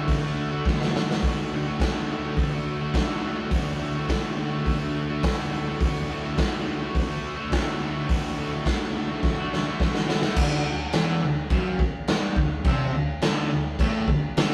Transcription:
Already playing: D2 A2 D3 A3 F#4
0.08 kick, open hi-hat
0.22 D3 A3 F#4
0.50 D3 A3 F#4
0.65 D2 A2 D3 A3, kick, snare
0.69 F#4
0.78 D3 A3 F#4, snare
0.94 A2 D3 A3 F#4, snare
1.09 D3 A3 F#4, snare
1.23 D2 A2 D3 A3 F#4, kick, open hi-hat
1.51 A2 D3 A3 F#4
1.66 D3 A3 F#4
1.80 D2 A2 D3 A3, kick, snare, open hi-hat
1.85 F#4
2.10 A2 D3 A3 F#4
2.23 D3 A3 F#4
2.37 kick, open hi-hat
2.52 D3 A3 F#4
2.81 D3 A3 F#4
2.94 D2 A2 D3 A3, kick, snare, open hi-hat
2.99 F#4
3.10 D3 A3 F#4
3.24 A2 D3 A3 F#4
3.38 D3 A3 F#4
3.51 D2 A2 D3 A3, kick, open hi-hat
3.55 F#4
3.80 A2 D3 A3 F#4
3.96 D3 A3 F#4
4.09 D2 A2 D3 A3, kick, snare, open hi-hat
4.13 F#4
4.37 A2 D3 A3 F#4
4.52 D3 A3 F#4
4.66 kick, open hi-hat
4.79 D3 A3 F#4
5.08 D3 A3 F#4
5.23 D2 A2 D3 A3 F#4, kick, snare, open hi-hat
5.38 A3 F#4
5.42 D3
5.51 A2 D3 A3 F#4
5.66 D3 A3 F#4
5.80 D2 A2 D3 A3 F#4, kick, open hi-hat
6.09 A2 D3 A3 F#4
6.24 D3 A3 F#4
6.36 D2 A2 D3 A3 F#4, kick, snare, open hi-hat
6.64 A2 D3 A3
6.69 F#4
6.79 A3 F#4
6.84 D3
6.95 kick, open hi-hat
7.08 D3 A3 F#4
7.36 A3 F#4
7.40 D3
7.50 D2 A2 D3 A3, kick, snare, open hi-hat
7.54 F#4
7.65 A3 F#4
7.69 D3
7.80 A2 D3 A3 F#4
7.93 D3 A3 F#4
8.08 D2 A2 D3 A3 F#4, kick, open hi-hat
8.36 A2 D3 A3 F#4
8.51 D3 A3 F#4
8.65 D2 A2 D3 A3 F#4, kick, snare, open hi-hat
8.94 A2 D3 A3 F#4
9.09 D3 A3 F#4
9.23 kick, snare
9.38 D3 A3 F#4
9.53 snare
9.67 D3 A3 F#4
9.80 D2 A2 D3 A3, kick, snare
9.84 F#4
9.94 D3 A3 F#4, snare
10.08 A2 D3 A3 F#4, snare
10.22 D3 A3 F#4, snare
10.36 D2 D3, kick, crash
10.66 D2
10.93 E2 E3, snare, crash
11.24 D2
11.50 F#2 F#3, kick, crash
11.79 muted overdriven electric guitar stroke, kick
12.07 G2 G3, snare, crash
12.36 D2, kick
12.65 C3 C4, kick, crash
12.94 D2
13.22 D2 D3, snare, crash
13.51 D2
13.79 A2 A3, kick, crash
14.08 D2, kick
14.37 D2 D3, snare, crash

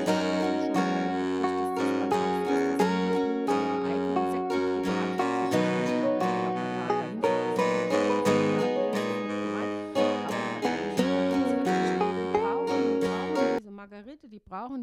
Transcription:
0.06 F#2 F#3 C#4 D#4 F#4 A#4
0.40 C#4 F#4 A#4
0.74 E2 F#3 C#4 F#4 A#4
1.10 F#2
1.44 F#4
1.76 G#2 C#4 F#4 A#4
2.11 F#2 F#3 C#4 F#4 G#4 A#4
2.45 E2 C#4 F#4 A#4
2.79 F#2 F#3 C#4 F#4 A#4
3.13 C#4 F#4 A#4
3.47 G#2 F#3 C#4 F#4 G#4 A#4
3.83 F#2
4.16 F#4
4.50 F#2 C#4 F#4 A#4
4.83 G#2 F#3 C#4 F#4 A#4
5.18 A#2 C#4 F#4 A#4
5.51 B2 D#3 F#3 B3 D#4 B4
5.86 F#3 B3 D#4 B4
6.03 C#5
6.20 A#2 F#3 D#4 F#4 B4
6.37 B4
6.55 B2
6.71 B4
6.88 G#4 D#5
7.23 B2 F#3 B3 D#4 A#4 C#5
7.56 A#2 F#3 D#4 B4
7.90 G#2 G#3 B3 D#4 G#4 C#5
8.10 B4
8.25 G#2 D#3 G#3 B3 D#4 G#4 B4
8.59 G#3 B3 D#4 G#4
8.76 C#5
8.93 A#2 G#3 D#4 G#4
9.10 B4
9.28 G#2
9.45 B4
9.62 D#5
9.95 G#2 G#3 B3 D#4 G#4 C#5
10.29 A#2 G#3 D#4 G#4 B4
10.62 E2 G#3 B3 D#4 G#4
10.97 F#2 F#3 C#4 F#4 A#4
11.31 C#4 F#4 A#4
11.47 B3 C#5
11.65 E2 F#3 C#4 F#4 A#4
11.83 A#4
12.00 F#2 G#4
12.17 A#4
12.34 A#4 D#5
12.67 G#2 C#4 F#4 A#4 C#5
13.01 F#2 F#3 C#4 F#4 A#4
13.35 E2 C#4 F#4 A#4 C#5

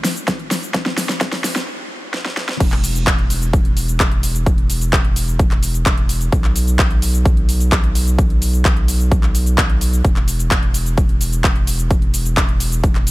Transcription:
0.04 snare, open hi-hat, shaker
0.16 closed hi-hat, shaker
0.28 kick, snare, closed hi-hat, shaker
0.40 closed hi-hat
0.51 snare, open hi-hat, shaker
0.63 closed hi-hat, shaker
0.74 kick, snare, closed hi-hat, shaker
0.86 snare, closed hi-hat
0.98 snare, open hi-hat, shaker
1.09 snare, closed hi-hat, shaker
1.21 kick, snare, closed hi-hat, shaker
1.33 snare, open hi-hat
1.44 snare, open hi-hat, shaker
1.56 snare, shaker
2.14 snare
2.26 snare
2.37 snare
2.49 snare
2.60 E1, kick, closed hi-hat, crash, shaker
2.72 clap, closed hi-hat
2.84 open hi-hat, shaker
2.95 closed hi-hat, shaker
3.07 kick, clap, closed hi-hat, shaker
3.19 closed hi-hat
3.30 open hi-hat, shaker
3.42 closed hi-hat, shaker
3.53 kick, closed hi-hat, shaker
3.65 closed hi-hat
3.77 open hi-hat, shaker
3.88 closed hi-hat, shaker
4.00 kick, clap, closed hi-hat, shaker
4.12 closed hi-hat
4.23 open hi-hat, shaker
4.35 closed hi-hat, shaker
4.46 kick, closed hi-hat, shaker
4.58 closed hi-hat
4.70 open hi-hat, shaker
4.81 closed hi-hat, shaker
4.93 kick, clap, closed hi-hat, shaker
5.05 closed hi-hat
5.16 open hi-hat, shaker
5.28 closed hi-hat, shaker
5.39 kick, closed hi-hat, shaker
5.51 clap, closed hi-hat
5.63 open hi-hat, shaker
5.74 closed hi-hat, shaker
5.86 kick, clap, closed hi-hat, shaker
5.98 closed hi-hat
6.09 open hi-hat, shaker
6.21 closed hi-hat, shaker
6.32 B1, kick, closed hi-hat, shaker
6.44 clap, closed hi-hat
6.56 open hi-hat, shaker
6.67 closed hi-hat, shaker
6.79 kick, clap, closed hi-hat, shaker
6.91 closed hi-hat
7.02 open hi-hat, shaker
7.14 closed hi-hat, shaker
7.25 kick, closed hi-hat, shaker
7.37 closed hi-hat
7.49 open hi-hat, shaker
7.60 closed hi-hat, shaker
7.72 kick, clap, closed hi-hat, shaker
7.84 closed hi-hat
7.95 open hi-hat, shaker
8.07 closed hi-hat, shaker
8.19 kick, closed hi-hat, shaker
8.30 closed hi-hat
8.42 open hi-hat, shaker
8.53 closed hi-hat, shaker
8.65 kick, clap, closed hi-hat, shaker
8.77 closed hi-hat
8.88 open hi-hat, shaker
9.00 closed hi-hat, shaker
9.12 kick, closed hi-hat, shaker
9.23 clap, closed hi-hat
9.35 open hi-hat, shaker
9.46 closed hi-hat, shaker
9.58 kick, clap, closed hi-hat, shaker
9.70 closed hi-hat
9.81 open hi-hat, shaker
9.93 closed hi-hat, shaker
10.04 E1, kick, closed hi-hat, shaker
10.16 clap, closed hi-hat
10.28 open hi-hat, shaker
10.39 closed hi-hat, shaker
10.51 kick, clap, closed hi-hat, shaker
10.63 closed hi-hat
10.74 open hi-hat, shaker
10.86 closed hi-hat, shaker
10.97 kick, closed hi-hat, shaker
11.09 closed hi-hat
11.21 open hi-hat, shaker
11.32 closed hi-hat, shaker
11.44 kick, clap, closed hi-hat, shaker
11.56 closed hi-hat
11.67 open hi-hat, shaker
11.79 closed hi-hat, shaker
11.91 kick, closed hi-hat, shaker
12.02 closed hi-hat
12.14 open hi-hat, shaker
12.25 closed hi-hat, shaker
12.37 kick, clap, closed hi-hat, shaker
12.49 closed hi-hat
12.60 open hi-hat, shaker
12.72 closed hi-hat, shaker
12.84 kick, closed hi-hat, shaker
12.95 clap, closed hi-hat
13.07 open hi-hat, shaker

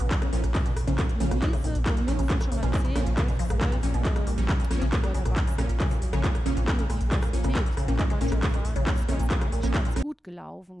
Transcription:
0.00 A#1 B2
0.11 kick, clap, closed hi-hat
0.22 C#3, cross-stick, closed hi-hat
0.33 A#1 A#2 F3 A#3 C#4, open hi-hat
0.44 A#1, cross-stick, closed hi-hat
0.55 C#3, kick, clap, closed hi-hat
0.66 B2, closed hi-hat
0.76 A#1, cross-stick, open hi-hat
0.87 A#1 C#3 F3 A#3 C#4, closed hi-hat
0.98 A#2, kick, cross-stick, clap, closed hi-hat
1.09 closed hi-hat
1.20 A#1 C#3 F3 A#3 C#4, open hi-hat
1.31 A#1 B2, cross-stick, closed hi-hat
1.42 kick, clap, closed hi-hat
1.53 C#3, cross-stick, closed hi-hat
1.64 A#1 A#2, open hi-hat
1.75 A#1, closed hi-hat
1.86 C#3, kick, cross-stick, clap, closed hi-hat
1.97 B2, closed hi-hat
2.08 A#1 F3 A#3 C#4, cross-stick, open hi-hat
2.19 A#1 C#3, closed hi-hat
2.30 A#2, kick, clap, closed hi-hat
2.41 cross-stick, closed hi-hat
2.52 A#1 C#3, open hi-hat
2.63 A#1 B2 F3 A#3 C#4, cross-stick, closed hi-hat
2.74 kick, clap, closed hi-hat
2.85 C#3, closed hi-hat
2.95 A#1 A#2 F3 A#3 C#4, cross-stick, open hi-hat
3.06 A#1, closed hi-hat
3.17 C#3, kick, cross-stick, clap, closed hi-hat
3.28 B2, closed hi-hat
3.39 A#1 F3, open hi-hat
3.50 A#1 G#2, cross-stick, closed hi-hat
3.61 C#3, kick, clap, closed hi-hat
3.72 A#2, cross-stick, closed hi-hat
3.83 A#1 A#2 F3 A#3 C#4, open hi-hat
3.94 A#1 B2, closed hi-hat
4.05 kick, clap, closed hi-hat
4.16 C#3, cross-stick, closed hi-hat
4.27 A#1 A#2, open hi-hat
4.38 A#1 F3 A#3 C#4, closed hi-hat
4.49 C#3, kick, cross-stick, clap, closed hi-hat
4.60 A#2, closed hi-hat
4.71 A#1 F3 A#3 C#4, cross-stick, open hi-hat
4.82 A#1 C#3, closed hi-hat
4.93 A#2, kick, clap, closed hi-hat
5.04 cross-stick, closed hi-hat
5.14 A#1 C#3, open hi-hat
5.25 A#1 A#2, cross-stick, closed hi-hat
5.36 kick, clap, closed hi-hat
5.47 C#3, closed hi-hat
5.58 A#1 A#2 F3 A#3 C#4, cross-stick, open hi-hat
5.69 A#1, closed hi-hat
5.80 C#3, kick, cross-stick, clap, closed hi-hat
5.91 A#2, closed hi-hat
6.02 A#1, open hi-hat
6.13 A#1 C#3 F3 A#3 C#4, cross-stick, closed hi-hat
6.24 A#2, kick, clap, closed hi-hat
6.35 cross-stick, closed hi-hat
6.46 A#1 C#3 F3 A#3 C#4, open hi-hat
6.57 A#1 A#2, closed hi-hat
6.68 kick, cross-stick, clap, closed hi-hat
6.79 C#3, closed hi-hat
6.89 A#1 A#2, cross-stick, open hi-hat
7.01 A#1, closed hi-hat
7.11 C#3, kick, clap, closed hi-hat
7.23 A#2, cross-stick, closed hi-hat
7.33 A#1 F3 A#3 C#4, open hi-hat
7.44 A#1 C#3, cross-stick, closed hi-hat
7.55 A#2, kick, clap, closed hi-hat
7.66 closed hi-hat
7.77 A#1 C#3, cross-stick, open hi-hat
7.88 A#1 A#2 F3 A#3 C#4, closed hi-hat
7.99 kick, cross-stick, clap, closed hi-hat
8.10 C#3, closed hi-hat
8.21 A#1 A#2 F3 A#3 C#4, open hi-hat
8.32 A#1, cross-stick, closed hi-hat
8.43 C#3, kick, clap, closed hi-hat
8.54 A#2, cross-stick, closed hi-hat
8.65 A#1, open hi-hat
8.76 A#1 C#3, closed hi-hat
8.87 A#2, kick, cross-stick, clap, closed hi-hat
8.98 closed hi-hat
9.08 A#1 C#3 F3 A#3 C#4, cross-stick, open hi-hat
9.19 A#1 A#2, closed hi-hat
9.30 kick, clap, closed hi-hat
9.41 C#3, cross-stick, closed hi-hat
9.52 A#1 A#2, open hi-hat
9.63 A#1 F3 A#3 C#4, cross-stick, closed hi-hat
9.74 C#3, kick, clap, closed hi-hat
9.85 A#2, closed hi-hat
9.96 A#1 F3 A#3 C#4, cross-stick, open hi-hat

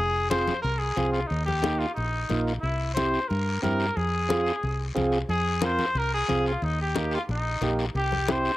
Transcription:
Already playing: F1 G#4
0.30 C4 F4 G#4 C5, high conga, short guiro
0.47 high conga, short guiro
0.62 C2 A#4, high conga, long guiro
0.79 G#4
0.97 C2 C4 F4 G#4, high conga, short guiro
1.12 F4, short guiro
1.27 D#2 D#4, high conga, long guiro
1.46 G4, high conga
1.62 A#3 D#4 G4, high conga, short guiro
1.79 F4, short guiro
1.94 A#1 D#4, high conga, long guiro
2.29 A#1 A#3 D#4 F4, high conga, short guiro
2.47 short guiro
2.61 C2 E4, high conga, long guiro
2.94 C4 E4 G4 C5, high conga, short guiro
3.14 short guiro
3.28 G2 A#4, high conga, long guiro
3.62 G2 C4 E4 G4 A#4, high conga, short guiro
3.80 short guiro
3.97 F2 G#4, high conga, long guiro
4.29 C4 F4 G#4, high conga, short guiro
4.46 short guiro
4.63 C2, high conga, long guiro
4.95 C2 C4 F4 G#4, high conga, short guiro
5.12 short guiro
5.29 F2 G#4, high conga, long guiro
5.62 C4 F4 A#4 C5, high conga, short guiro
5.79 high conga, short guiro
5.95 C2 A#4, high conga, long guiro
6.14 G#4
6.28 C2 C4 F4 G#4, high conga, short guiro
6.45 F4, short guiro
6.62 D#2 D#4, high conga, long guiro
6.81 G4
6.95 A#3 D#4 G4, high conga, short guiro
7.11 F4, short guiro
7.29 A#1 D#4, high conga, long guiro
7.61 A#1 A#3 D#4 G4, high conga, short guiro
7.79 short guiro
7.95 C2 G4, high conga, long guiro
8.12 high conga
8.28 C4 E4 G4 C5, high conga, short guiro
8.45 short guiro

